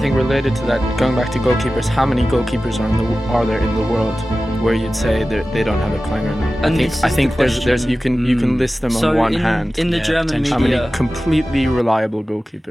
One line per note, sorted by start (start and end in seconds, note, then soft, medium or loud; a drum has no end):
0.00 2.20 A1 medium
0.00 2.20 A3 medium
0.00 2.17 C4 medium
0.00 2.17 E4 medium
0.00 2.17 A4 medium
0.00 2.17 C5 medium
0.00 1.13 D5 soft
0.00 2.17 E5 medium
0.00 1.13 D6 medium
0.11 0.18 A1 medium
0.11 0.22 A2 medium
0.11 0.19 A2 medium
0.11 0.22 A3 medium
0.11 0.28 E4 medium
0.11 taiko medium
0.28 0.36 A2 medium
0.28 0.40 A2 medium
0.28 0.39 C4 medium
0.28 0.36 C4 medium
0.45 0.53 A1 medium
0.45 0.57 A2 medium
0.45 0.54 A2 medium
0.45 0.54 A3 medium
0.45 0.56 A4 medium
0.63 0.71 A2 medium
0.63 0.74 A3 medium
0.63 0.70 C4 medium
0.63 0.74 E4 medium
0.80 0.88 A1 medium
0.80 0.88 A2 medium
0.80 0.92 A2 medium
0.80 0.91 A3 medium
0.80 1.06 C4 medium
0.80 0.97 E4 medium
0.80 1.06 E4 medium
0.80 taiko medium
0.97 1.06 A2 medium
0.97 1.10 A2 medium
0.97 1.05 C4 medium
0.97 1.08 A4 medium
1.14 1.23 A1 medium
1.14 1.23 A2 medium
1.14 1.27 A2 medium
1.14 1.22 A3 medium
1.14 1.26 C4 medium
1.33 1.44 A2 medium
1.49 1.58 A1 medium
1.49 1.57 A2 medium
1.49 1.62 A2 medium
1.49 1.61 A3 medium
1.49 1.66 E4 medium
1.49 3.57 E5 soft
1.49 3.57 E6 medium
1.49 taiko medium
1.66 1.78 A2 medium
1.66 1.75 A2 medium
1.66 1.73 C4 medium
1.66 1.79 A4 medium
1.84 1.93 A1 medium
1.84 1.96 A2 medium
1.84 1.93 A2 medium
1.84 1.91 A3 medium
1.84 1.96 A4 medium
2.01 2.10 A2 medium
2.01 2.14 A2 medium
2.01 2.09 C4 medium
2.01 2.14 A4 medium
2.19 5.02 A1 medium
2.19 2.28 A1 medium
2.19 2.27 A2 medium
2.19 2.31 A2 medium
2.19 2.31 A3 medium
2.19 4.96 A3 medium
2.19 2.46 C4 medium
2.19 4.97 C4 medium
2.19 2.36 E4 medium
2.19 2.46 E4 medium
2.19 4.97 E4 medium
2.19 4.96 A4 medium
2.19 4.96 C5 medium
2.19 4.97 E5 medium
2.19 taiko loud
2.38 2.49 A3 medium
2.56 2.66 A2 medium
2.72 2.81 A2 medium
2.72 2.84 A3 medium
2.72 2.79 C4 medium
2.72 2.84 E4 medium
2.90 2.97 A1 medium
2.90 3.01 A2 medium
2.90 2.99 A2 medium
2.90 3.01 A3 medium
2.90 3.06 E4 medium
2.90 taiko medium
3.07 3.19 A2 medium
3.07 3.16 A2 medium
3.07 3.14 C4 medium
3.07 3.19 C4 medium
3.24 3.33 A1 medium
3.24 3.36 A2 medium
3.24 3.33 A2 medium
3.24 3.31 A3 soft
3.24 3.36 A4 medium
3.42 3.51 A2 soft
3.42 3.54 A3 medium
3.42 3.49 C4 medium
3.42 3.53 E4 medium
3.60 3.67 A1 medium
3.60 3.71 A2 medium
3.60 3.69 A2 medium
3.60 3.71 A3 medium
3.60 3.85 C4 medium
3.60 3.76 E4 medium
3.60 3.85 E4 medium
3.60 taiko medium
3.77 3.89 A2 medium
3.77 3.86 A2 medium
3.77 3.84 C4 medium
3.77 3.89 A4 medium
3.95 4.03 A1 soft
3.95 4.06 A2 medium
3.95 4.03 A2 medium
3.95 4.02 A3 medium
3.95 4.06 C4 medium
4.13 4.23 A2 medium
4.29 4.38 A1 medium
4.29 4.41 A2 medium
4.29 4.38 A2 medium
4.29 4.41 A3 medium
4.29 4.46 E4 medium
4.29 taiko medium
4.46 4.58 A2 medium
4.46 4.56 A2 medium
4.46 4.54 C4 medium
4.46 4.58 A4 medium
4.64 4.72 A1 medium
4.64 4.76 A2 medium
4.64 4.73 A2 medium
4.64 4.72 A3 medium
4.64 4.75 A4 medium
4.82 4.93 A2 medium
4.82 4.91 A2 soft
4.82 4.90 C4 medium
4.82 4.93 A4 medium
5.00 7.79 D1 medium
5.00 5.07 D2 medium
5.00 5.11 D2 medium
5.00 5.10 D3 medium
5.00 5.08 D3 medium
5.00 7.75 A3 medium
5.00 5.25 A3 medium
5.00 7.80 D4 medium
5.00 5.25 F#4 medium
5.00 5.16 F#4 medium
5.00 7.80 F#4 medium
5.00 7.76 A4 medium
5.00 7.79 D5 medium
5.00 7.75 D5 medium
5.00 taiko medium
5.18 5.29 D3 medium
5.36 5.46 D2 medium
5.52 5.63 D3 medium
5.52 5.60 D3 soft
5.52 5.63 A3 medium
5.52 5.60 D4 soft
5.70 5.77 D2 medium
5.70 5.80 D2 medium
5.70 5.81 D3 medium
5.70 5.78 D3 medium
5.70 5.86 F#4 medium
5.70 taiko medium
5.87 5.98 D2 medium
5.87 5.96 D3 soft
5.87 5.98 F#3 medium
5.87 5.94 D4 soft
6.04 6.12 D2 soft
6.04 6.16 D2 medium
6.04 6.13 D3 soft
6.04 6.11 A3 soft
6.04 6.16 D4 medium
6.22 6.33 D3 medium
6.22 6.31 D3 soft
6.22 6.33 A3 medium
6.22 6.29 D4 soft
6.38 6.50 D2 medium
6.38 6.47 D2 medium
6.38 6.51 D3 medium
6.38 6.48 D3 medium
6.38 6.65 A3 soft
6.38 6.55 F#4 medium
6.38 6.65 F#4 soft
6.38 7.76 A6 soft
6.38 taiko medium
6.57 6.68 D2 medium
6.57 6.65 D3 soft
6.57 6.64 D4 soft
6.57 6.68 D4 medium
6.74 6.82 D2 soft
6.74 6.86 D2 medium
6.74 6.82 D3 soft
6.74 6.85 F#3 medium
6.74 6.81 A3 soft
6.92 7.03 D2 medium
7.09 7.17 D2 medium
7.09 7.20 D2 medium
7.09 7.20 D3 medium
7.09 7.17 D3 soft
7.09 7.25 F#4 medium
7.09 taiko medium
7.26 7.38 D2 medium
7.26 7.34 D3 soft
7.26 7.33 D4 soft
7.26 7.38 D4 medium
7.44 7.52 D2 soft
7.44 7.56 D2 medium
7.44 7.52 D3 soft
7.44 7.51 A3 soft
7.44 7.55 D4 medium
7.62 7.73 D2 medium
7.62 7.69 D3 soft
7.62 7.69 D4 soft
7.62 7.73 D4 medium
7.79 10.54 D1 medium
10.58 11.79 E1 medium
10.58 10.65 E2 medium
10.58 10.69 E2 medium
10.58 10.69 E3 medium
10.58 11.79 G3 medium
10.58 11.79 G3 soft
10.58 11.79 E4 soft
10.58 11.79 E4 medium
10.58 10.74 E4 medium
10.58 11.79 G4 medium
10.58 10.75 G4 soft
10.58 11.79 B4 soft
10.58 11.79 B4 medium
10.58 11.79 G5 soft
10.58 taiko soft
10.75 10.86 E2 soft
10.75 10.83 E2 soft
10.75 10.83 B3 soft
10.75 10.82 E4 soft
10.75 10.86 E4 soft
10.92 11.03 E2 soft
10.92 11.00 E2 soft
10.92 11.03 G3 soft
10.92 11.00 E4 soft
10.92 11.79 G5 soft
10.92 11.79 G6 soft
11.08 11.17 E2 medium
11.08 11.21 E2 medium
11.08 11.21 E3 medium
11.08 11.26 E4 medium
11.08 11.26 G4 soft
11.28 11.38 E2 soft
11.44 11.52 E2 soft
11.44 11.56 E2 soft
11.44 11.52 E4 soft
11.44 11.56 E4 soft
11.63 11.70 E2 medium
11.63 11.74 E2 medium
11.63 11.73 E3 medium
11.63 11.79 E4 soft
11.63 11.79 G4 soft
11.63 taiko soft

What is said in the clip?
think related to that, going back to goalkeepers, how many goalkeepers are in the are there in the world where you'd say they they don't have a clanger in them? I think this I think the there's there's you can you can list them so on one in, hand. in the Yeah, German media, how many completely reliable goalkeepers?